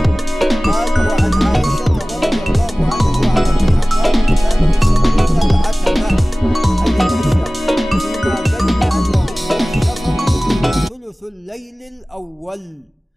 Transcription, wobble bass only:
X:1
M:4/4
L:1/16
Q:"Swing 16ths" 1/4=132
K:Elyd
V:1 name="Wobble bass" clef=bass
B,,, z4 B,,, z2 D,, z B,,,3 F,,, F,,, z | E,,, z4 E,,, z2 G,,, z E,,,4 G,,, B,,, | E,,, z4 E,,, z2 G,,, z E,,,4 G,,, B,,, | B,,, z4 B,,, z2 D,, z B,,,4 D,, F,,, |
B,,, z4 B,,, z2 D,, z2 B,,,4- B,,, | E,,, z4 E,,, z2 G,,, z E,,,4 G,,, z |]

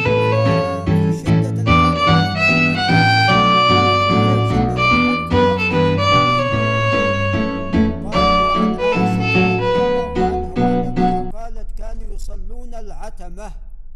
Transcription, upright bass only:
X:1
M:4/4
L:1/8
Q:"Swing" 1/4=148
K:D
V:1 name="Upright bass" clef=bass
A,,2 F,,2 G,, z A,,2 | E,,2 G,,2 G,,,2 A,,,2 | B,,,2 G,,,2 A,,,2 B,,,2 | E,,2 F,,2 G,,2 B,,2 |
A,,2 G,,2 F,,2 E,,2 | D,,4 A,,,4 | D,,4 B,,4 |]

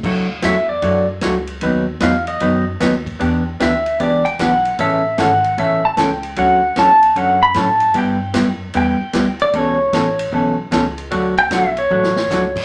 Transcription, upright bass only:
X:1
M:4/4
L:1/8
Q:"Swing" 1/4=152
K:D
V:1 name="Upright bass" clef=bass
D,,2 E,,2 F,,2 C,,2 | ^D,,2 E,,2 F,,2 D,,2 | E,,2 D,,2 C,,2 B,,,2 | A,,,2 ^G,,,2 A,,,2 C,,2 |
D,,2 E,,2 F,,2 A,,2 | G,,2 F,,2 E,, z D,,2 | C,,2 A,,,2 B,,,2 C,,2 | D,,2 B,,,2 A,,,2 C,,2 |]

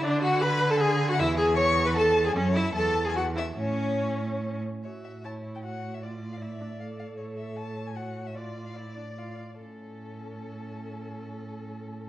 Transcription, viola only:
X:1
M:3/4
L:1/16
Q:1/4=149
K:A
V:1 name="Viola"
D2 F2 B3 A G3 F | E2 G2 c3 B A3 G | C2 E2 A3 G F2 E2 | C8- C2 z2 |
F4 E4 F4 | =F4 E2 D2 A4- | A8 F4 | =F4 E2 D2 F2 z2 |
C12- | C12 |]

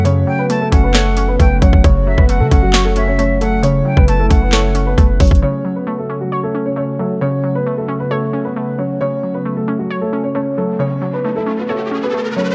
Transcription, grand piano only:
X:1
M:4/4
L:1/16
Q:1/4=134
K:F#m
V:1 name="Grand piano"
[Cc]3 [B,B]2 [A,A]2 [B,B] [A,A]3 [B,B]3 [Cc]2 | [Cc]3 [B,B]2 [A,A]2 [F,F]2 [A,A]2 [Cc] [Cc]2 [A,A]2 | [Cc]3 [B,B]2 [A,A]2 [B,B] [A,A]3 [B,B]3 [Cc]2 | [Cc]3 [B,B]2 [A,A]2 [F,F]2 [A,A]2 [Cc] [Cc]2 [A,A]2 |
[Cc]3 [B,B]2 [A,A]2 [B,B] [A,A]3 [B,B]3 [Cc]2 | [Cc]3 [B,B]2 [A,A]2 [F,F]2 [A,A]2 [Cc] [Cc]2 [A,A]2 | [Cc]3 [B,B]2 [A,A]2 [B,B] [A,A]3 [B,B]3 [Cc]2 |]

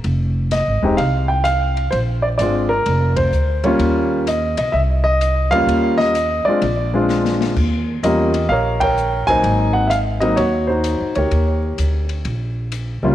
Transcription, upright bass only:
X:1
M:4/4
L:1/8
Q:"Swing" 1/4=128
K:Ebmix
V:1 name="Upright bass" clef=bass
F,,,2- (3F,,, A,,, _F,,, C,,4 | B,,,2 A,,,2 F,,,2 =D,,2 | E,,3 _C,, =C,,3 =D,, | E,,3 z B,,,4 |
E,,2 _F,,2 B,,,3 B,,, | A,,,4 E,,2- (3E,, _G,, =D,, | E,,2 =D,,2 B,,,3 _D,, |]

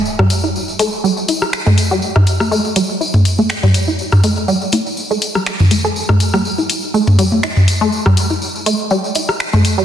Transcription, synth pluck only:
X:1
M:4/4
L:1/16
Q:"Swing 16ths" 1/4=122
K:Clyd
V:1 name="Synth pluck"
z G, z E z2 A, z G, z E z2 A, z G, | z E z2 A, z G, z E z2 A, z G, z E | z2 A, z G, z E z2 A, z G, z E, A, A | z A, z G, z E z2 A, z G, z E z2 A, |
z G, z E z2 A, z G, z E z2 A, z G, |]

